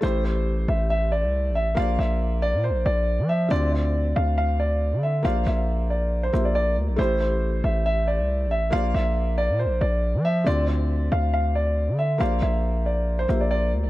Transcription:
X:1
M:4/4
L:1/16
Q:1/4=138
K:Bblyd
V:1 name="Grand piano"
c2 c4 e2 e2 d4 e2 | f2 e4 d2 c2 d4 e2 | d2 d4 f2 f2 d4 e2 | f2 e4 d3 c2 d d2 z2 |
c2 c4 e2 e2 d4 e2 | f2 e4 d2 c2 d4 e2 | d2 d4 f2 f2 d4 e2 | f2 e4 d3 c2 d d2 z2 |]
V:2 name="Felt piano"
[A,EGc]16 | [B,Fcd]16 | [D,CFd]16 | [B,Fcd]8- [B,Fcd]2 [B,Fce]6 |
[A,EGc]16 | [B,Fcd]16 | [D,CFd]16 | [B,Fcd]8- [B,Fcd]2 [B,Fce]6 |]
V:3 name="808-style bass" clef=bass
A,,,6 A,,,4- A,,, C,,2- C,,/2 A,,,2- A,,,/2 | B,,,2 B,,,4- B,,, B,,3/2 B,,,3/2 B,,,3 F,3 | D,,6 D,,6- D,, D,3 | B,,,2 B,,,8 B,,,4 D,, B,,, |
A,,,6 A,,,4- A,,, C,,2- C,,/2 A,,,2- A,,,/2 | B,,,2 B,,,4- B,,, B,,3/2 B,,,3/2 B,,,3 F,3 | D,,6 D,,6- D,, D,3 | B,,,2 B,,,8 B,,,4 D,, B,,, |]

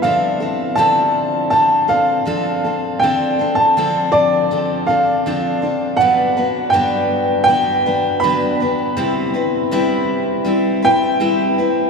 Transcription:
X:1
M:4/4
L:1/16
Q:1/4=80
K:Dmix
V:1 name="Upright piano"
=f4 a4 a2 f6 | g3 a3 d4 =f6 | f4 g4 g4 b3 z | z8 z2 g6 |]
V:2 name="Steel-string acoustic guitar"
[D,=F,CDA]2 [CDA]2 [D,F,CDA]4 [F,CDA]2 [CDA]2 [D,F,CDA]2 [CDA]2 | [D,=F,CDA]2 [CDA]2 [D,F,CDA]4 [F,CDA]2 [CDA]2 [D,F,CDA]2 [CDA]2 | [G,,D,F,B,DB]2 [F,B,DB]2 [G,,D,F,B,DB]4 [F,B,DB]2 [F,B,DB]2 [G,,D,F,B,DB]2 [F,B,DB]2 | [C,G,CEB]2 [CEB]2 [C,G,CEB]4 [G,CEB]2 [CEB]2 [C,G,CEB]2 [CEB]2 |]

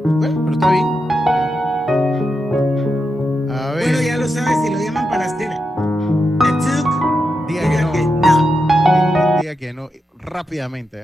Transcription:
X:1
M:3/4
L:1/16
Q:1/4=96
K:D#m
V:1 name="Grand piano"
z4 a3 g f4 | [Fd]4 [Ec]6 z2 | z4 a3 g f4 | z4 d'3 c' b4 |
z4 a3 g f2 d2 |]
V:2 name="Grand piano" clef=bass
D,2 A,2 F4 A4 | C,2 G,2 C,2 G,2 C,4 | D,2 A,2 D4 F4 | G,,2 D,2 B,4 D4 |
D,,2 A,,2 D,4 F,4 |]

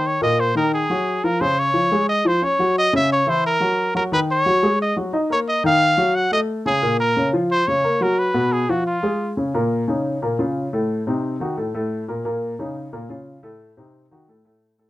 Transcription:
X:1
M:4/4
L:1/8
Q:1/4=177
K:Bbm
V:1 name="Trumpet"
d e c B A3 B | c d3 e c d2 | e _f d c B3 B | =B ^c3 ^d z2 c |
e f3 g e z A- | A B2 z c d2 B | =B2 A ^F =F3 z | z8 |
z8 | z8 | z8 |]
V:2 name="Upright piano"
[E,E] [B,,B,]2 [E,E]2 [G,G]2 [F,F] | [D,D]2 [F,F] [A,A]2 [F,F] [Dd] [G,G]- | [G,G] [D,D]2 [_F,_F]2 [G,G]2 [G,G] | [^D,^D]2 [^F,^F] [^G,^G]2 [F,F] [D^d] [^A,^A]- |
[^A,^A] [E,E]2 [G,G]2 [=A,=A]2 [D,D] | [B,,B,]2 [D,D] [F,F]2 [D,D] [B,B] [G,G]- | [G,G] [=B,,=B,]2 [F,F]2 [A,A]2 [D,D] | [B,,B,B]2 [D,DE]2 [B,,B,B] [D,DF]2 [=A,,=A,=A]- |
[=A,,=A,=A] [C,CE]2 [E,E^F] [A,,A,A] [A,,A,A]2 [B,,B,B] | [B,,B,B]2 [D,DE]2 [B,,B,B] [D,DF]2 [=A,,=A,=A]- | [=A,,=A,=A] [C,CE]2 [E,E^F] [A,,A,A] [A,,A,A]2 [A,,A,A] |]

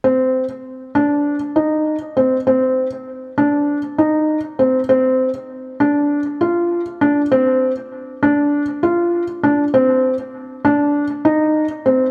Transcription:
X:1
M:4/4
L:1/8
Q:1/4=99
K:Cm
V:1 name="Felt piano"
C2 z D2 E2 C | C2 z D2 E2 C | C2 z D2 F2 D | C2 z D2 F2 D |
C2 z D2 E2 C |]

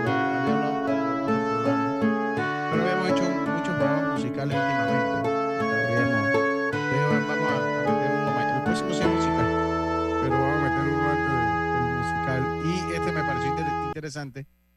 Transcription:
X:1
M:12/8
L:1/8
Q:3/8=52
K:A
V:1 name="Bandoneon"
F2 E A2 G F2 E D2 z | B2 A c3 B3 G2 F | A3 G8 G |]
V:2 name="Nylon-string guitar"
C, A, C A, C A, D, A, C A, C A, | C, A, A A, C A D, A, D A, D A, | [E,,E,E]12 |]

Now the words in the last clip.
Porque había hablado con Roberto de otro programa. Pero habíamos hecho muchos programas musicales últimamente. Entonces, habíamos, vamos a, meter uno más. El próximo sí es musical. pero vamos a meter uno antes del musical. Y este me pareció interesante